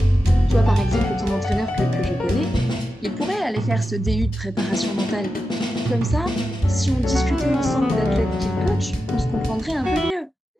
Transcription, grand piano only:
0.26 0.39 E3 medium
0.26 0.39 B3 medium
0.26 0.39 C4 medium
0.26 0.40 F#4 medium
0.50 0.64 F#3 medium
0.50 0.64 A3 medium
0.50 0.64 B3 medium
0.50 0.65 G4 medium
0.66 0.76 A5 loud
0.79 0.92 G5 medium
0.91 1.00 F#3 medium
0.91 1.01 A3 medium
0.91 1.01 B3 medium
0.91 1.01 G4 medium
0.91 1.02 F5 loud
1.04 1.17 F#5 loud
1.20 1.28 A4 medium
1.30 1.43 D5 medium
1.44 1.53 F#5 loud
1.55 1.68 E5 medium
1.68 1.78 F#5 loud
1.77 2.03 E3 medium
1.77 2.03 B3 medium
1.77 2.04 C#4 medium
1.77 2.04 G4 medium
1.77 1.93 D#5 medium
1.93 2.03 D5 medium
2.05 2.19 C#5 medium
2.20 2.26 A#4 loud
2.28 2.42 F#3 medium
2.28 2.43 A#3 medium
2.28 2.43 E4 medium
2.28 2.43 G4 medium
6.63 6.77 F#3 medium
6.63 6.77 A3 medium
6.63 6.77 C#4 medium
6.63 6.77 D4 medium
6.63 6.77 A4 medium
7.03 7.13 F#3 medium
7.03 7.13 A3 medium
7.03 7.13 C#4 medium
7.03 7.13 D4 medium
7.03 7.13 A4 medium
7.65 7.79 E3 medium
7.65 7.79 A3 medium
7.65 7.79 B3 medium
7.65 7.79 C4 medium
7.65 7.79 G4 medium
7.90 8.16 E3 medium
7.90 8.16 A3 medium
7.90 8.16 B3 medium
7.90 8.16 C4 medium
7.90 8.16 F#4 medium
8.56 8.66 D3 medium
8.56 8.66 G3 medium
8.56 8.66 A3 medium
8.56 8.66 B3 medium
8.56 8.66 F#4 medium
9.08 9.17 D3 medium
9.08 9.18 G3 medium
9.08 9.18 A3 medium
9.08 9.18 B3 medium
9.08 9.18 F#4 medium
9.33 9.43 D3 medium
9.33 9.43 G3 medium
9.33 9.43 A3 medium
9.33 9.43 B3 medium
9.33 9.43 F#4 medium

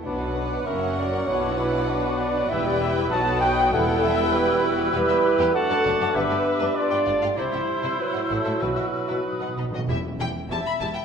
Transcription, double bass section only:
0.05 0.63 B1 soft
0.67 1.28 F#1 medium
1.29 2.49 B1 medium
2.51 3.10 E1 medium
3.11 3.71 B1 medium
3.72 4.93 E1 medium
4.94 5.00 E1 medium
5.86 5.92 F#1 medium
6.16 6.22 G1 medium
7.08 7.14 G1 medium
7.38 7.44 C2 medium
8.31 8.37 A1 medium
8.63 8.69 B1 medium
9.58 9.64 B1 medium
9.89 9.97 E1 medium
10.19 10.27 E1 medium
10.50 10.58 E1 medium
10.81 10.89 E1 medium

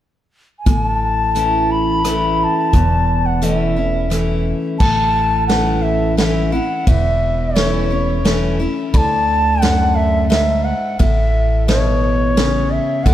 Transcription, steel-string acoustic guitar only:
0.66 1.97 A2 medium
1.35 2.01 E3 medium
1.35 2.01 A3 medium
1.35 2.01 C#4 medium
1.35 2.01 E4 medium
2.04 2.70 E3 soft
2.04 2.70 A3 medium
2.04 2.71 C#4 medium
2.04 2.71 E4 medium
2.73 4.04 E2 medium
3.42 3.75 E3 soft
3.42 3.75 A3 medium
3.42 3.76 C#4 medium
3.42 3.75 E4 medium
3.76 4.10 C#4 soft
3.76 4.10 E4 soft
4.10 4.76 E3 soft
4.10 4.77 A3 medium
4.10 4.77 C#4 medium
4.10 4.77 E4 medium
4.80 6.11 A2 medium
5.49 6.14 E3 medium
5.49 6.15 A3 medium
5.49 6.15 C#4 medium
5.49 6.15 E4 medium
6.17 6.51 E3 medium
6.17 6.51 A3 medium
6.17 6.51 C#4 medium
6.17 6.51 E4 medium
6.52 6.87 C#4 soft
6.52 6.85 E4 medium
6.87 8.18 E2 medium
7.55 7.89 E3 medium
7.55 7.89 A3 medium
7.55 7.89 C#4 medium
7.55 7.89 E4 medium
7.90 8.24 C#4 soft
7.90 8.23 E4 soft
8.25 8.58 E3 medium
8.25 8.58 A3 medium
8.25 8.58 C#4 medium
8.25 8.59 E4 medium
8.60 8.93 C#4 soft
8.60 8.92 E4 medium
8.94 10.24 D3 medium
9.62 10.28 F#2 medium
10.30 10.96 G#2 medium
10.99 12.30 A2 medium
11.68 12.34 B2 medium
12.37 13.02 C#3 medium
13.06 13.14 D3 medium

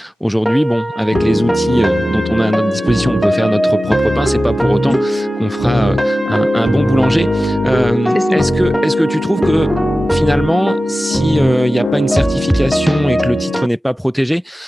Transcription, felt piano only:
0.46 1.16 A#4 medium
1.15 1.50 G#4 medium
1.49 1.84 A#4 loud
1.84 2.48 C5 loud
2.53 3.17 C#5 loud
3.22 3.86 D#5 loud
3.92 4.22 C5 loud
4.26 4.57 G#4 medium
4.60 4.91 A#4 medium
4.94 5.93 G#4 loud
5.98 6.32 C5 loud
6.34 7.03 C5 medium
7.03 7.66 A#4 medium
7.72 8.06 G#4 medium
8.06 8.36 F#4 loud
8.40 8.73 A#4 medium
8.74 9.44 A#4 medium
9.42 9.69 G#4 medium
9.70 9.75 F4 medium
9.76 10.08 F#4 medium
10.09 10.65 A#4 medium
10.67 11.66 A#4 medium
12.11 12.17 D#5 medium
12.16 12.74 C#5 medium
12.72 13.21 D#5 loud
13.20 13.55 C#5 medium
13.54 13.66 A#4 medium

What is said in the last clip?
aujourd'hui, bon, avec les outils dont on a à notre disposition, on peut faire notre propre pain. C'est pas pour autant mmh. qu'on fera un, un, bon boulanger. est-ce que est-ce que tu trouves que finalement, si il n'y a pas une certification et que le titre n'est pas protégé,